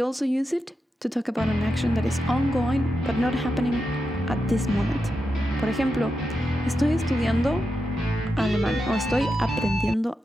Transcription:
1.38 fingered electric bass E1, overdriven electric guitar E3 B3 D4 G#4
1.67 fingered electric bass E1
1.80 fingered electric bass E1
2.06 overdriven electric guitar E3 B3 D4 G#4
2.24 fingered electric bass E1
2.51 fingered electric bass E1
2.64 fingered electric bass E1
2.92 fingered electric bass E2
3.03 fingered electric bass D2, overdriven electric guitar D3 A3 C4 F#4
3.33 fingered electric bass D2
3.47 fingered electric bass D2
3.72 fingered electric bass D2, overdriven electric guitar D3 A3 C4 F#4
3.87 fingered electric bass D2
4.14 fingered electric bass F#2
4.29 fingered electric bass B1
4.67 fingered electric bass A1, overdriven electric guitar A2 E3 G3 C#4 E4
4.96 fingered electric bass A1
5.10 fingered electric bass C#2
5.35 overdriven electric guitar A2 E3 G3 C#4 E4
5.49 fingered electric bass D2, overdriven electric guitar D3 A3 C4 F#4
5.79 fingered electric bass D2
5.93 fingered electric bass D2
6.18 fingered electric bass D#2, overdriven electric guitar D3 A3 C4 F#4
6.32 fingered electric bass E1, overdriven electric guitar E3 B3 D4 G#4
6.61 fingered electric bass E1
6.75 fingered electric bass E1
7.00 fingered electric bass E1, overdriven electric guitar E3 B3 D4 G#4
7.15 fingered electric bass E1
7.43 fingered electric bass G#1
7.56 fingered electric bass G#1
7.97 fingered electric bass A1, overdriven electric guitar A2 A3
8.24 fingered electric bass A1, overdriven electric guitar A2
8.39 fingered electric bass A1, overdriven electric guitar A2, electric slide guitar F#4
8.53 electric slide guitar A4
8.66 fingered electric bass C2, overdriven electric guitar C3 C4, electric slide guitar B4
8.79 electric slide guitar F#5
8.93 electric slide guitar A5
9.06 fingered electric bass A1, overdriven electric guitar A2 A3
9.20 fingered electric bass A1, overdriven electric guitar A2, electric slide guitar B5
9.47 fingered electric bass D2, overdriven electric guitar D3 D4, electric slide guitar A5
9.61 fingered electric bass A1, overdriven electric guitar A2
9.88 fingered electric bass A1, overdriven electric guitar A2

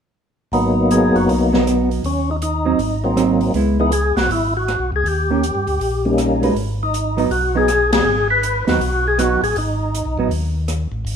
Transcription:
0.52 tonewheel organ G#1 F#3 A#3 B3 D#4, open hi-hat
0.91 hollow-body jazz guitar F#3 B3 D#4, tonewheel organ G#4, closed hi-hat
1.15 tonewheel organ F#1 F#4, open hi-hat
1.28 tonewheel organ B1 D#4, open hi-hat
1.52 hollow-body jazz guitar F#3 B3 D#4, tonewheel organ B3, snare
1.67 cross-stick, closed hi-hat
1.91 open hi-hat
2.03 tonewheel organ D#2 C#4, open hi-hat
2.31 tonewheel organ D#4
2.42 tonewheel organ D#4, closed hi-hat
2.65 hollow-body jazz guitar F#3 C4 D#4
2.79 tonewheel organ G#1, open hi-hat
3.04 tonewheel organ F#3 A#3 C4 D#4
3.16 hollow-body jazz guitar F#3 C4 D#4, cross-stick, closed hi-hat
3.41 open hi-hat
3.54 tonewheel organ C#2, hollow-body jazz guitar G#3 B3 E4, open hi-hat
3.80 tonewheel organ E3 G#3 B3 D#4
3.92 tonewheel organ G#4, closed hi-hat
4.16 tonewheel organ B1 F#4, snare, open hi-hat
4.29 tonewheel organ G#1 E4, open hi-hat
4.57 tonewheel organ F#4
4.68 cross-stick, closed hi-hat
4.79 tonewheel organ B1
4.92 tonewheel organ C#2 G#4
5.04 tonewheel organ D#2, open hi-hat
5.08 tonewheel organ G4
5.30 hollow-body jazz guitar D#3 A#3 C#4 G4
5.43 closed hi-hat
5.55 tonewheel organ G2
5.67 tonewheel organ D2, open hi-hat
5.80 tonewheel organ A#1, open hi-hat
6.05 tonewheel organ G3 A#3 C#4 D#4
6.18 cross-stick, closed hi-hat
6.43 hollow-body jazz guitar G#3 D#4 F#4 B4, open hi-hat
6.55 tonewheel organ G#1, open hi-hat
6.83 tonewheel organ D#4
6.94 closed hi-hat
7.17 hollow-body jazz guitar F#3 B3 D#4, tonewheel organ D#4, open hi-hat
7.30 tonewheel organ B1 F#4, open hi-hat
7.55 hollow-body jazz guitar F#3 B3 D#4, tonewheel organ G#4
7.68 cross-stick, closed hi-hat
7.93 tonewheel organ G#4, snare, ride
8.05 tonewheel organ G#1
8.30 tonewheel organ B4
8.43 closed hi-hat
8.67 tonewheel organ D#2 F#4, hollow-body jazz guitar F#3 B3 D#4, snare, open hi-hat
8.79 tonewheel organ B1, open hi-hat
9.08 tonewheel organ G#4
9.18 hollow-body jazz guitar F#3 B3 D#4, tonewheel organ F#4, cross-stick, closed hi-hat
9.42 tonewheel organ A1 G#4, open hi-hat
9.56 tonewheel organ G#1 D#4, open hi-hat
9.95 closed hi-hat
10.05 tonewheel organ B1
10.18 tonewheel organ A1, hollow-body jazz guitar F#3 B3 D#4
10.29 tonewheel organ D#2, open hi-hat
10.68 cross-stick, closed hi-hat
10.92 tonewheel organ A1
11.05 tonewheel organ G#1, open hi-hat

